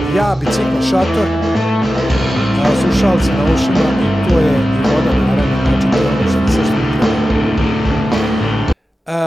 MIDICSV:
0, 0, Header, 1, 4, 480
1, 0, Start_track
1, 0, Tempo, 547445
1, 1840, Time_signature, 4, 2, 24, 8
1, 7653, End_track
2, 0, Start_track
2, 0, Title_t, "Overdriven electric guitar"
2, 0, Program_c, 0, 29
2, 0, Note_on_c, 0, 50, 83
2, 0, Note_on_c, 0, 62, 104
2, 154, Note_off_c, 0, 50, 0
2, 160, Note_on_c, 0, 48, 75
2, 162, Note_off_c, 0, 62, 0
2, 354, Note_off_c, 0, 48, 0
2, 390, Note_on_c, 0, 48, 84
2, 402, Note_on_c, 0, 60, 100
2, 868, Note_on_c, 0, 52, 97
2, 869, Note_off_c, 0, 48, 0
2, 875, Note_off_c, 0, 60, 0
2, 880, Note_on_c, 0, 64, 111
2, 1347, Note_off_c, 0, 52, 0
2, 1353, Note_off_c, 0, 64, 0
2, 1355, Note_on_c, 0, 57, 93
2, 1368, Note_on_c, 0, 69, 109
2, 1590, Note_on_c, 0, 48, 97
2, 1591, Note_off_c, 0, 57, 0
2, 1597, Note_off_c, 0, 69, 0
2, 1599, Note_on_c, 0, 60, 99
2, 1813, Note_off_c, 0, 48, 0
2, 1824, Note_on_c, 0, 48, 100
2, 1826, Note_off_c, 0, 60, 0
2, 1832, Note_on_c, 0, 55, 98
2, 1837, Note_on_c, 0, 60, 99
2, 2056, Note_off_c, 0, 48, 0
2, 2060, Note_on_c, 0, 48, 92
2, 2068, Note_off_c, 0, 55, 0
2, 2071, Note_on_c, 0, 55, 93
2, 2074, Note_off_c, 0, 60, 0
2, 2077, Note_on_c, 0, 60, 102
2, 2302, Note_off_c, 0, 48, 0
2, 2306, Note_on_c, 0, 48, 87
2, 2313, Note_off_c, 0, 55, 0
2, 2317, Note_on_c, 0, 55, 95
2, 2319, Note_off_c, 0, 60, 0
2, 2322, Note_on_c, 0, 60, 100
2, 2543, Note_off_c, 0, 48, 0
2, 2547, Note_on_c, 0, 48, 89
2, 2555, Note_off_c, 0, 55, 0
2, 2557, Note_off_c, 0, 60, 0
2, 2559, Note_on_c, 0, 55, 99
2, 2561, Note_on_c, 0, 60, 90
2, 2769, Note_off_c, 0, 48, 0
2, 2780, Note_on_c, 0, 48, 99
2, 2782, Note_off_c, 0, 55, 0
2, 2789, Note_off_c, 0, 60, 0
2, 2793, Note_on_c, 0, 55, 112
2, 2799, Note_on_c, 0, 60, 98
2, 3006, Note_off_c, 0, 48, 0
2, 3012, Note_off_c, 0, 55, 0
2, 3017, Note_on_c, 0, 48, 86
2, 3023, Note_on_c, 0, 55, 81
2, 3025, Note_off_c, 0, 60, 0
2, 3036, Note_on_c, 0, 60, 99
2, 3242, Note_off_c, 0, 48, 0
2, 3252, Note_off_c, 0, 55, 0
2, 3252, Note_on_c, 0, 48, 98
2, 3259, Note_off_c, 0, 60, 0
2, 3263, Note_on_c, 0, 55, 106
2, 3269, Note_on_c, 0, 60, 106
2, 3490, Note_off_c, 0, 48, 0
2, 3498, Note_off_c, 0, 55, 0
2, 3500, Note_on_c, 0, 48, 94
2, 3503, Note_off_c, 0, 60, 0
2, 3509, Note_on_c, 0, 55, 95
2, 3514, Note_on_c, 0, 60, 97
2, 3729, Note_off_c, 0, 48, 0
2, 3739, Note_on_c, 0, 48, 95
2, 3740, Note_off_c, 0, 55, 0
2, 3744, Note_off_c, 0, 60, 0
2, 3750, Note_on_c, 0, 55, 108
2, 3755, Note_on_c, 0, 60, 102
2, 3982, Note_off_c, 0, 48, 0
2, 3987, Note_off_c, 0, 55, 0
2, 3993, Note_on_c, 0, 48, 88
2, 3996, Note_off_c, 0, 60, 0
2, 3998, Note_on_c, 0, 55, 89
2, 4006, Note_on_c, 0, 60, 102
2, 4213, Note_off_c, 0, 48, 0
2, 4223, Note_off_c, 0, 55, 0
2, 4223, Note_on_c, 0, 48, 93
2, 4230, Note_off_c, 0, 60, 0
2, 4234, Note_on_c, 0, 55, 90
2, 4240, Note_on_c, 0, 60, 99
2, 4457, Note_off_c, 0, 48, 0
2, 4466, Note_off_c, 0, 55, 0
2, 4467, Note_on_c, 0, 48, 92
2, 4475, Note_off_c, 0, 60, 0
2, 4477, Note_on_c, 0, 55, 94
2, 4486, Note_on_c, 0, 60, 91
2, 4701, Note_off_c, 0, 48, 0
2, 4709, Note_off_c, 0, 55, 0
2, 4712, Note_on_c, 0, 48, 106
2, 4718, Note_off_c, 0, 60, 0
2, 4720, Note_on_c, 0, 55, 105
2, 4728, Note_on_c, 0, 60, 114
2, 4940, Note_off_c, 0, 48, 0
2, 4950, Note_on_c, 0, 48, 89
2, 4956, Note_off_c, 0, 55, 0
2, 4959, Note_off_c, 0, 60, 0
2, 4967, Note_on_c, 0, 55, 89
2, 4970, Note_on_c, 0, 60, 95
2, 5189, Note_off_c, 0, 48, 0
2, 5197, Note_off_c, 0, 55, 0
2, 5199, Note_on_c, 0, 48, 102
2, 5206, Note_off_c, 0, 60, 0
2, 5207, Note_on_c, 0, 55, 107
2, 5216, Note_on_c, 0, 60, 106
2, 5420, Note_off_c, 0, 48, 0
2, 5428, Note_off_c, 0, 55, 0
2, 5431, Note_on_c, 0, 48, 92
2, 5437, Note_off_c, 0, 60, 0
2, 5438, Note_on_c, 0, 55, 103
2, 5448, Note_on_c, 0, 60, 96
2, 5661, Note_off_c, 0, 48, 0
2, 5665, Note_off_c, 0, 55, 0
2, 5670, Note_off_c, 0, 60, 0
2, 5676, Note_on_c, 0, 38, 98
2, 5683, Note_on_c, 0, 45, 109
2, 5691, Note_on_c, 0, 50, 111
2, 5910, Note_off_c, 0, 38, 0
2, 5913, Note_off_c, 0, 45, 0
2, 5914, Note_on_c, 0, 38, 97
2, 5924, Note_on_c, 0, 45, 97
2, 5933, Note_off_c, 0, 50, 0
2, 5936, Note_on_c, 0, 50, 101
2, 6146, Note_off_c, 0, 38, 0
2, 6147, Note_off_c, 0, 45, 0
2, 6149, Note_on_c, 0, 38, 100
2, 6157, Note_on_c, 0, 45, 102
2, 6162, Note_off_c, 0, 50, 0
2, 6165, Note_on_c, 0, 50, 100
2, 6384, Note_off_c, 0, 38, 0
2, 6387, Note_off_c, 0, 45, 0
2, 6387, Note_on_c, 0, 38, 97
2, 6398, Note_on_c, 0, 45, 93
2, 6403, Note_off_c, 0, 50, 0
2, 6407, Note_on_c, 0, 50, 94
2, 6626, Note_off_c, 0, 38, 0
2, 6636, Note_off_c, 0, 45, 0
2, 6637, Note_on_c, 0, 38, 105
2, 6639, Note_off_c, 0, 50, 0
2, 6647, Note_on_c, 0, 45, 111
2, 6650, Note_on_c, 0, 50, 106
2, 6865, Note_off_c, 0, 38, 0
2, 6872, Note_off_c, 0, 45, 0
2, 6876, Note_on_c, 0, 38, 91
2, 6878, Note_off_c, 0, 50, 0
2, 6882, Note_on_c, 0, 45, 96
2, 6888, Note_on_c, 0, 50, 95
2, 7104, Note_off_c, 0, 38, 0
2, 7111, Note_off_c, 0, 45, 0
2, 7115, Note_on_c, 0, 38, 109
2, 7122, Note_on_c, 0, 45, 101
2, 7126, Note_off_c, 0, 50, 0
2, 7136, Note_on_c, 0, 50, 117
2, 7351, Note_off_c, 0, 38, 0
2, 7360, Note_off_c, 0, 45, 0
2, 7362, Note_on_c, 0, 38, 93
2, 7368, Note_off_c, 0, 50, 0
2, 7370, Note_on_c, 0, 45, 96
2, 7379, Note_on_c, 0, 50, 99
2, 7594, Note_off_c, 0, 38, 0
2, 7600, Note_off_c, 0, 45, 0
2, 7605, Note_on_c, 0, 38, 102
2, 7610, Note_off_c, 0, 50, 0
2, 7610, Note_on_c, 0, 45, 107
2, 7621, Note_on_c, 0, 50, 111
2, 7653, Note_off_c, 0, 38, 0
2, 7653, Note_off_c, 0, 45, 0
2, 7653, Note_off_c, 0, 50, 0
2, 7653, End_track
3, 0, Start_track
3, 0, Title_t, "Picked electric bass"
3, 0, Program_c, 1, 34
3, 0, Note_on_c, 1, 38, 87
3, 148, Note_off_c, 1, 38, 0
3, 167, Note_on_c, 1, 36, 78
3, 388, Note_off_c, 1, 36, 0
3, 408, Note_on_c, 1, 36, 89
3, 851, Note_off_c, 1, 36, 0
3, 875, Note_on_c, 1, 40, 92
3, 1324, Note_off_c, 1, 40, 0
3, 1360, Note_on_c, 1, 45, 89
3, 1584, Note_off_c, 1, 45, 0
3, 1598, Note_on_c, 1, 36, 86
3, 1822, Note_off_c, 1, 36, 0
3, 1839, Note_on_c, 1, 36, 101
3, 2016, Note_off_c, 1, 36, 0
3, 2070, Note_on_c, 1, 33, 90
3, 2250, Note_off_c, 1, 33, 0
3, 2306, Note_on_c, 1, 36, 86
3, 2488, Note_off_c, 1, 36, 0
3, 2558, Note_on_c, 1, 36, 97
3, 2735, Note_off_c, 1, 36, 0
3, 2804, Note_on_c, 1, 36, 92
3, 3156, Note_off_c, 1, 36, 0
3, 3281, Note_on_c, 1, 36, 90
3, 3457, Note_off_c, 1, 36, 0
3, 3525, Note_on_c, 1, 31, 89
3, 3699, Note_off_c, 1, 31, 0
3, 3765, Note_on_c, 1, 36, 101
3, 3939, Note_off_c, 1, 36, 0
3, 4003, Note_on_c, 1, 33, 94
3, 4178, Note_off_c, 1, 33, 0
3, 4244, Note_on_c, 1, 36, 90
3, 4419, Note_off_c, 1, 36, 0
3, 4487, Note_on_c, 1, 36, 99
3, 4661, Note_off_c, 1, 36, 0
3, 4721, Note_on_c, 1, 36, 90
3, 5074, Note_off_c, 1, 36, 0
3, 5193, Note_on_c, 1, 36, 92
3, 5372, Note_off_c, 1, 36, 0
3, 5438, Note_on_c, 1, 28, 90
3, 5615, Note_off_c, 1, 28, 0
3, 5674, Note_on_c, 1, 26, 104
3, 5853, Note_off_c, 1, 26, 0
3, 5923, Note_on_c, 1, 36, 93
3, 6099, Note_off_c, 1, 36, 0
3, 6154, Note_on_c, 1, 26, 87
3, 6334, Note_off_c, 1, 26, 0
3, 6398, Note_on_c, 1, 26, 96
3, 6577, Note_off_c, 1, 26, 0
3, 6639, Note_on_c, 1, 26, 92
3, 6996, Note_off_c, 1, 26, 0
3, 7131, Note_on_c, 1, 26, 93
3, 7306, Note_off_c, 1, 26, 0
3, 7367, Note_on_c, 1, 33, 92
3, 7544, Note_off_c, 1, 33, 0
3, 7615, Note_on_c, 1, 26, 102
3, 7653, Note_off_c, 1, 26, 0
3, 7653, End_track
4, 0, Start_track
4, 0, Title_t, "Drums"
4, 169, Note_on_c, 9, 46, 54
4, 257, Note_off_c, 9, 46, 0
4, 408, Note_on_c, 9, 38, 120
4, 408, Note_on_c, 9, 46, 75
4, 496, Note_off_c, 9, 38, 0
4, 496, Note_off_c, 9, 46, 0
4, 652, Note_on_c, 9, 46, 54
4, 739, Note_off_c, 9, 46, 0
4, 879, Note_on_c, 9, 38, 56
4, 967, Note_off_c, 9, 38, 0
4, 1001, Note_on_c, 9, 38, 56
4, 1089, Note_off_c, 9, 38, 0
4, 1239, Note_on_c, 9, 38, 66
4, 1327, Note_off_c, 9, 38, 0
4, 1356, Note_on_c, 9, 38, 78
4, 1444, Note_off_c, 9, 38, 0
4, 1595, Note_on_c, 9, 38, 91
4, 1683, Note_off_c, 9, 38, 0
4, 1721, Note_on_c, 9, 38, 84
4, 1808, Note_off_c, 9, 38, 0
4, 1840, Note_on_c, 9, 49, 125
4, 1841, Note_on_c, 9, 36, 124
4, 1928, Note_off_c, 9, 49, 0
4, 1929, Note_off_c, 9, 36, 0
4, 2322, Note_on_c, 9, 38, 114
4, 2322, Note_on_c, 9, 46, 66
4, 2410, Note_off_c, 9, 38, 0
4, 2410, Note_off_c, 9, 46, 0
4, 2447, Note_on_c, 9, 38, 30
4, 2534, Note_off_c, 9, 38, 0
4, 2565, Note_on_c, 9, 36, 94
4, 2652, Note_off_c, 9, 36, 0
4, 2805, Note_on_c, 9, 36, 86
4, 2806, Note_on_c, 9, 46, 54
4, 2893, Note_off_c, 9, 36, 0
4, 2894, Note_off_c, 9, 46, 0
4, 3046, Note_on_c, 9, 36, 91
4, 3053, Note_on_c, 9, 38, 34
4, 3134, Note_off_c, 9, 36, 0
4, 3141, Note_off_c, 9, 38, 0
4, 3292, Note_on_c, 9, 38, 106
4, 3292, Note_on_c, 9, 46, 58
4, 3379, Note_off_c, 9, 38, 0
4, 3379, Note_off_c, 9, 46, 0
4, 3766, Note_on_c, 9, 36, 116
4, 3772, Note_on_c, 9, 46, 58
4, 3854, Note_off_c, 9, 36, 0
4, 3859, Note_off_c, 9, 46, 0
4, 4248, Note_on_c, 9, 38, 118
4, 4248, Note_on_c, 9, 46, 66
4, 4335, Note_off_c, 9, 38, 0
4, 4335, Note_off_c, 9, 46, 0
4, 4486, Note_on_c, 9, 36, 88
4, 4574, Note_off_c, 9, 36, 0
4, 4724, Note_on_c, 9, 36, 85
4, 4728, Note_on_c, 9, 46, 63
4, 4812, Note_off_c, 9, 36, 0
4, 4816, Note_off_c, 9, 46, 0
4, 4961, Note_on_c, 9, 36, 93
4, 5049, Note_off_c, 9, 36, 0
4, 5195, Note_on_c, 9, 38, 114
4, 5195, Note_on_c, 9, 46, 67
4, 5282, Note_off_c, 9, 38, 0
4, 5282, Note_off_c, 9, 46, 0
4, 5674, Note_on_c, 9, 46, 69
4, 5678, Note_on_c, 9, 36, 117
4, 5762, Note_off_c, 9, 46, 0
4, 5765, Note_off_c, 9, 36, 0
4, 6155, Note_on_c, 9, 38, 127
4, 6155, Note_on_c, 9, 46, 72
4, 6243, Note_off_c, 9, 38, 0
4, 6243, Note_off_c, 9, 46, 0
4, 6281, Note_on_c, 9, 38, 33
4, 6369, Note_off_c, 9, 38, 0
4, 6402, Note_on_c, 9, 36, 90
4, 6490, Note_off_c, 9, 36, 0
4, 6640, Note_on_c, 9, 46, 63
4, 6644, Note_on_c, 9, 36, 89
4, 6728, Note_off_c, 9, 46, 0
4, 6731, Note_off_c, 9, 36, 0
4, 6883, Note_on_c, 9, 38, 33
4, 6885, Note_on_c, 9, 36, 85
4, 6971, Note_off_c, 9, 38, 0
4, 6973, Note_off_c, 9, 36, 0
4, 7117, Note_on_c, 9, 38, 106
4, 7117, Note_on_c, 9, 46, 61
4, 7205, Note_off_c, 9, 38, 0
4, 7205, Note_off_c, 9, 46, 0
4, 7609, Note_on_c, 9, 46, 65
4, 7613, Note_on_c, 9, 36, 122
4, 7653, Note_off_c, 9, 36, 0
4, 7653, Note_off_c, 9, 46, 0
4, 7653, End_track
0, 0, End_of_file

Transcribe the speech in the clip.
ja biciklo šator, a, slušalce na ušima i to je i voda naravno, znači to je ono što, sve što mi treba. E,